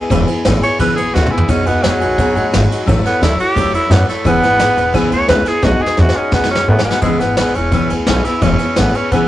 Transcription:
Already playing: B4
0.10 E1 C#3 E3 B3 E4 G#4 B4, kick, ride
0.26 B3 E4 G#4 B4, muted upright bass stroke, ride
0.44 A1 B3 E4 G#4 B4, snare, ride
0.62 B3 E4 G#4 B4 C#5, muted upright bass stroke, ride
0.79 B1 C#3 E3 B3 E4 G#4 B4, kick, snare, ride
0.96 B1 B3 E4 G#4 B4, ride
1.13 D2 B3 E4 F#4 G#4 B4, snare
1.26 mid tom
1.30 B3 E4 G#4 B4, muted upright bass stroke
1.37 floor tom
1.48 B1 B3 C#4 D#4 F#4 G#4, kick, ride
1.66 D#2 B3 D#4 F#4 G#4, ride
1.83 E2 F#3 B3 D#4 F#4 G#4, snare, ride
2.00 B1 D#4 F#4 G#4, ride
2.18 F#2 B3 D#4 F#4 G#4, kick, ride
2.35 A2 D#4 F#4 G#4, ride
2.51 G#1 B3 D#4 F#4 G#4, snare, ride
2.69 D#4 F#4 G#4, snare, ride
2.86 A1 F#3 A3 E4 A4 C#5, kick, ride
3.03 B3 E4 A4 C#5, muted upright bass stroke, snare, ride
3.21 D2 F#3 E4 A4 C#5, snare, ride
3.38 E4 G4 A4 C#5, muted upright bass stroke, ride
3.55 E2 F#3 A3 E4 A4 C#5, kick, ride
3.72 E2 E4 A4 C#5, ride
3.89 F#2 F#3 B3 E4 A4 C#5, snare, ride
4.07 A3 E4 A4 C#5, snare, ride
4.24 E1 C#3 E3 B3 E4 G#4 B4, kick, ride
4.41 G#1 B3 E4 G#4 B4, snare, ride
4.59 A1 B3 E4 G#4 B4, snare, ride
4.76 E1 B3 E4 G#4 B4, ride
4.93 B1 C#3 E3 B3 E4 G#4 B4, kick, snare, ride
5.10 D2 B3 E4 G#4 B4 C#5, ride
5.27 C#2 B3 E4 G#4 B4, snare, ride
5.45 B3 E4 G#4 B4, muted upright bass stroke, snare, ride
5.62 B1 B3 D#4 F#4 G#4, kick, snare
5.80 D#4 F#4 G#4, muted upright bass stroke
5.86 snare
5.97 E2 B3 D#4 F#4 G#4, snare
6.09 snare
6.15 C#4 D#4 F#4 G#4, muted upright bass stroke
6.32 F#2 B3 D#4 F#4 G#4, kick, snare
6.43 snare
6.49 F#2 C#4 D#4 F#4 G#4
6.55 snare
6.67 A2 B3 D#4 F#4 G#4
6.79 snare
6.84 B3 D#4 F#4 G#4, muted upright bass stroke
6.91 snare
7.01 E1 C#3 E3 G#3 B3 E4 G#4 B4, kick, ride
7.20 G#1 B3 E4 G#4 B4, snare, ride
7.37 A1 B3 E4 B4, snare, ride
7.41 G#4
7.54 E1 B3 C#4 E4 G#4 B4, ride
7.72 B1 C#3 E3 B3 E4 G#4 B4, kick, snare, ride
7.90 D2 B3 E4 G#4 B4, ride
8.06 B1 B3 C#4 E4 G#4 B4, snare, ride
8.24 B3 E4 G#4 B4, muted upright bass stroke, snare, ride
8.41 E1 C#3 E3 B3 C#4 E4 G#4 B4, kick, ride
8.59 B3 E4 G#4 B4, snare, ride
8.76 A1 B3 E4 G#4 B4, snare, ride
8.94 B3 C#4 E4 G#4 B4, muted upright bass stroke, ride
9.11 B1 C#3 E3 B3 E4 G#4 B4, kick, ride

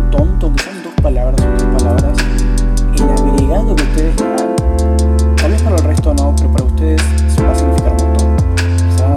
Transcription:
Already playing: E1 G3 B3 D4 F#4
0.18 E1, kick
0.58 clap
0.98 E1, kick
1.37 E1 G3 B3 D4 F#4, kick, closed hi-hat
1.59 closed hi-hat
1.78 E2, closed hi-hat
1.98 E1, kick, closed hi-hat
2.18 clap, closed hi-hat
2.38 closed hi-hat
2.58 closed hi-hat
2.77 closed hi-hat
2.97 G3 B3 D4 A4, closed hi-hat
3.17 closed hi-hat
3.38 E1, kick, closed hi-hat
3.78 clap, closed hi-hat
3.98 closed hi-hat
4.17 A3 C4 E4 F4, closed hi-hat
4.38 closed hi-hat
4.58 D2, kick, closed hi-hat
4.79 closed hi-hat
4.99 closed hi-hat
5.19 closed hi-hat
5.38 clap, closed hi-hat
5.58 E2, closed hi-hat
5.78 closed hi-hat
5.97 D2, kick, closed hi-hat
6.18 closed hi-hat
6.38 closed hi-hat
6.58 D2, kick, closed hi-hat
6.99 clap, closed hi-hat
7.18 closed hi-hat
7.38 D2 A3 C4 E4 F4, kick, closed hi-hat
7.58 closed hi-hat
7.78 D2, kick, closed hi-hat
7.99 closed hi-hat
8.19 closed hi-hat
8.38 F2, kick, closed hi-hat
8.58 clap, closed hi-hat
8.78 closed hi-hat
8.98 closed hi-hat

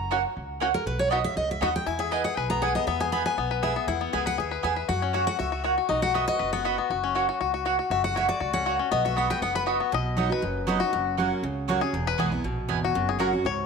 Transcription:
Already playing: F#1 A#5
0.11 A#3 C#4 F#4 C#5 F#5
0.37 C#2
0.60 A#3 C#4 F#4 C#5 F#5
0.74 A#4
0.86 B1 B4
0.99 C#5
1.11 B3 D#4 F#4 D#5 B5
1.24 E5
1.36 C#2 D#5
1.51 E5
1.61 D#2 B3 D#4 F#4 D#5 F#5 B5
1.76 G5
1.86 E2 E4 G#5
1.99 G#4 E5
2.11 B3 E4 B4 D#5 G#5
2.24 G#4 F#5
2.37 B1 B4 G#5
2.50 B3 A#5
2.62 B3 E4 G#4 B4 F#5 G#5
2.75 B3 D#5
2.87 E2 B3 E5
3.00 G#4 G#5
3.12 B3 E4 B4 G#5 B5
3.26 B4 G#5
3.38 B1 B3
3.51 B4
3.63 B3 E4 G#4 B4 E5 G#5
3.76 B3
3.88 E2 E4 F#5
4.01 B3
4.13 C#2 B3 E4 G#4 B4 E5 G#5
4.26 B4 F#5
4.38 D#2 G#4 E5
4.51 B4
4.63 E2 B3 E4 G#4 B4 E5 G#5
4.76 B4
4.89 F#2 F#4 F#5
5.02 C#4
5.13 A#3 F#4 C#5 E5 F#5
5.27 F#4 F#5
5.39 C#2 F#4 E5
5.52 F#4
5.64 A#3 F#4 C#5 F#5
5.78 F#4
5.89 B1 D#4 D#5
6.02 F#4 F#5
6.14 B3 F#4 B4 D#5 E5 B5
6.28 F#4 D#5
6.39 F#1 B4
6.53 B3 F#5
6.65 B3 F#4 D#5 B5
6.78 B3
6.90 F#1 F#4
7.04 C#4
7.15 A#3 F#4 C#5 F#5
7.29 F#4
7.41 C#2 F#4
7.54 F#4
7.65 A#3 F#4 C#5 F#5
7.79 F#4
7.90 F#1 F#4 E5
8.04 F#4 F#5
8.15 A#3 F#4 C#5 E5 F#5
8.28 F#4 D5
8.40 C#2 F#4
8.53 C#4 F#5
8.66 A#3 F#4 C#5 F#5
8.79 C#4
8.91 B1 B3 D#5
9.05 F#4 E5
9.16 B3 F#4 D#5 F#5 B5
9.30 B4 G5
9.42 F#1 B3 F#5
9.55 B4 B5
9.66 B3 F#4 D#5 B5
9.80 B3
9.92 B1 B2 D#5
10.17 F#3 B3 D#4 F#4 D#5 B5
10.30 D#4 F#4 B4
10.42 F#1 F#2
10.67 F#3 B3 D#4 F#4 D#5 B5
10.80 D#4 F#4
10.93 F#1 F#2
11.17 F#3 A#3 C#4 F#4 C#5 F#5
11.43 C#2 C#3
11.68 F#3 A#3 C#4 F#4 C#5 F#5
11.81 C#4 F#4 G#4
11.93 E1 E2
12.07 B4
12.18 B1 E3 G#3 B3 E4 G#4 B4 G#5
12.32 B3 E4
12.44 A#1 B2
12.68 G#1 E2 B3 E4 B4 G#5
12.85 F#4
12.95 F#1 F#2
13.09 G#4
13.19 F#3 A#3 C#4 F#4 A#4 C#5 F#5
13.33 C#4 F#4
13.45 C#2 G#2 C#5

